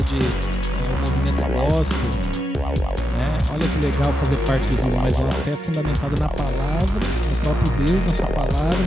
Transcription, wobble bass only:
1.38 C#2
1.49 B1
2.55 C#2
2.76 F#1
4.79 G#1
4.89 F#1
5.10 C#2
6.17 D#1
8.19 F1
8.29 D#1

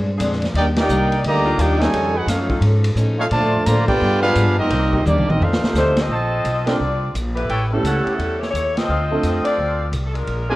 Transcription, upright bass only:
Already playing: G2
0.19 F2
0.54 D#2
0.89 C2
1.23 D2
1.58 D#2
1.93 F2
2.26 F#2
2.61 G#2
2.95 A2
3.31 A#2
3.42 A2
3.54 F2
3.66 A2
4.01 G2
4.35 G#2
4.46 G2
4.59 F2
4.70 C2
5.06 D#2
5.17 C2
5.29 A#1
5.41 F2
5.63 muted upright bass stroke
5.73 D2
6.08 A#1
6.45 B1
6.79 C2
7.14 A#1
7.49 A1
7.83 C#2
8.06 muted upright bass stroke
8.18 E2
8.53 D#2
8.88 D2
9.23 F2
9.58 D2
9.92 C2
10.27 A#1

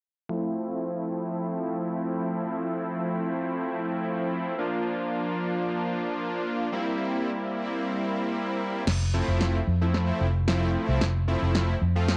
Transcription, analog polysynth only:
0.29 F3 A3 C4 E4
4.58 F3 A#3 D4 F4
6.72 G3 A#3 C4 E4
9.14 F3 A3 C4 E4
9.81 F3 A3 C4 E4
10.48 F3 A3 C4 E4
11.28 F3 A3 C4 E4
11.96 F3 A3 C4 F4

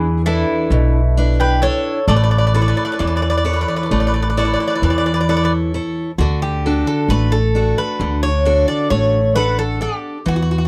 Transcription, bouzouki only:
Already playing: B4
0.26 A4
1.40 B4
1.63 C#5
2.08 D5
2.16 D5
2.24 D5
2.31 D5
2.38 D5
2.47 D5
2.54 D5
2.62 D5
2.68 D5
2.77 D5
2.85 D5
2.92 D5
3.00 D5
3.07 D5
3.17 D5
3.22 D5
3.30 D5
3.37 D5
3.45 D5
3.53 D5
3.61 D5
3.68 D5
3.76 D5
3.83 D5
3.92 D5
4.00 D5
4.07 D5
4.14 D5
4.22 D5
4.30 D5
4.38 D5
4.45 D5
4.54 D5
4.60 D5
4.68 D5
4.75 D5
4.83 D5
4.90 D5
4.98 D5
5.06 D5
5.14 D5
5.21 D5
5.29 D5
5.37 D5
5.45 D5
6.18 F#4
6.42 G4
6.87 A4
7.10 B4
7.32 A4
7.78 B4
8.23 C#5
8.68 D5
8.90 C#5
9.35 B4
9.59 A4
9.82 G4
10.28 F#4
10.36 F#4
10.42 F#4
10.51 F#4
10.58 F#4

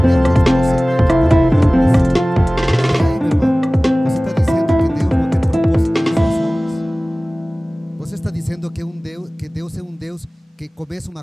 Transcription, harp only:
Already playing: C3 C4
0.04 F3
0.68 C3
0.88 C5
1.09 C3
1.31 C3
1.52 C3
1.73 F3
2.37 C3
2.57 C5
2.78 C3
3.00 A2
3.20 A2
3.42 E3
4.05 A2
4.26 C4
4.48 A2
4.69 A2
4.90 A2
5.11 E3
5.74 A2
5.95 C4
6.11 E3 G3
6.19 A3 C4

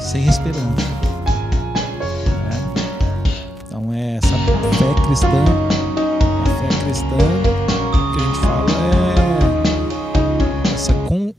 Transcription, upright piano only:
Already playing: D#5
0.28 F5
1.26 G#5
1.75 G#5
2.00 C#5
4.47 A#3
4.54 G#3
4.63 A#3
5.23 F4
5.47 D#4
5.97 D#4
6.46 C#4
7.19 A#3
7.44 A#3
8.43 G#3
8.92 G#3
9.17 F4
9.41 D#4
10.15 D#4
10.40 C#4

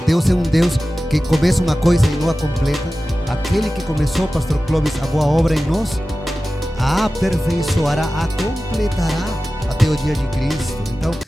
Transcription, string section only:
Already playing: B4 F#5 A5
0.27 C4 B4 D5 G5
5.74 B4 F#5 A5

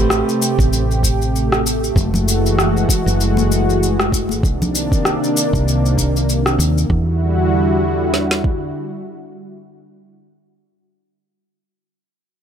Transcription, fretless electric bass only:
Already playing: A1
0.59 A1
1.96 F#1
3.06 F#1
4.43 C2
5.53 C2
6.59 D#2
6.90 E2

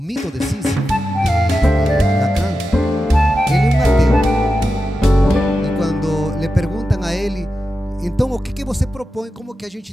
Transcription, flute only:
0.90 A5
1.15 G5
1.28 F5
1.50 E5
1.88 D5
2.02 F5
3.13 A5
3.36 G5
3.50 F#5
3.74 E5
4.12 A5
4.24 G5

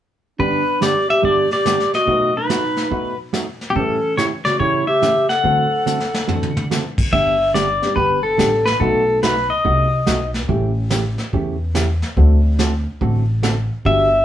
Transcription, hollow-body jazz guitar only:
0.39 G2 D3 G3 B3 D4 G4
0.81 G2 D3 G3 B3 D4 G4
1.22 G2 D3 G3 B3 D4 G4
1.65 G2 D3 G3 B3 D4 G4
2.08 B2 F#3 A3 D#4 F#4
2.49 B2 F#3 A3 D#4 F#4
2.91 B2 F#3 A3 D#4 F#4
3.33 B2 F#3 A3 D#4 F#4
3.76 A2 C#3 E3 A3 C#4 G4
4.18 A2 C#3 E3 A3 C#4 G4
4.60 A2 C#3 E3 A3 C#4 G4
5.02 A2 C#3 E3 A3 C#4 G4
5.44 D3 A3 C4 F#4 A4
5.86 D3 A3 C4 F#4 A4
6.28 D3 A3 C4 F#4 A4
6.71 D3 A3 C4 F#4 A4
7.12 D3 G3 B3 D4 G4
7.54 D3 G3 B3 D4 G4
7.96 D3 G3 B3 D4 G4
8.38 D3 G3 B3 D4 G4
8.80 B2 F#3 A3 D#4 F#4
9.23 B2 F#3 A3 D#4 F#4
9.65 B2 F#3 A3 D#4 F#4
10.07 B2 F#3 A3 D#4 F#4
10.48 C#3 E3 A3 C#4 G4
10.91 C#3 E3 A3 C#4 G4
11.34 C#3 E3 A3 C#4 G4
11.75 C#3 E3 A3 C#4 G4
12.17 D3 A3 C4 F#4 A4
12.59 D3 A3 C4 F#4 A4
13.01 D3 A3 C4 F#4 A4
13.43 D3 A3 C4 F#4 A4
13.85 D3 F#3 B3 D4 G4

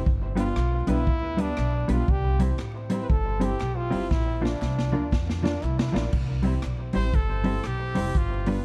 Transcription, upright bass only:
0.06 G1
0.56 B1
0.88 B1
1.07 D2
1.58 B1
1.89 B1
2.08 C2
2.59 A1
3.10 G1
3.61 B1
3.92 G1
4.11 A#1
4.62 C2
4.93 D2
5.12 F2
5.63 C2
5.95 A#1
6.13 C2
6.65 B1
6.95 A1
7.14 G1
7.65 B1
7.97 F1
8.15 G1

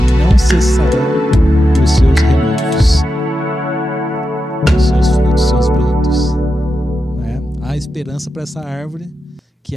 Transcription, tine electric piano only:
Already playing: D3 F#3 A3 B3 F#4
0.50 A3 F#4
0.92 D4 B4
1.14 C#4 A4
1.31 D3 F#3 A3 C#4
1.36 E4
4.63 D3 F#3
4.67 A3 B3
4.72 F#4

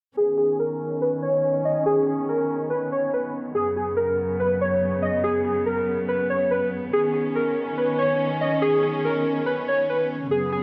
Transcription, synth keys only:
0.17 G#4
0.38 G#4
0.59 A#4
1.02 B4
1.22 C#5
1.65 D#5
1.86 G#4
2.07 G#4
2.29 A#4
2.70 B4
2.92 C#5
3.14 B4
3.55 G#4
3.76 G#4
3.97 A#4
4.40 B4
4.61 C#5
5.02 D#5
5.24 G#4
5.45 G#4
5.66 A#4
6.08 B4
6.30 C#5
6.51 B4
6.93 G#4
7.14 G#4
7.35 A#4
7.78 B4
7.98 C#5
8.41 D#5
8.62 G#4
8.83 G#4
9.05 A#4
9.46 B4
9.68 C#5
9.90 B4
10.31 G#4
10.52 G#4

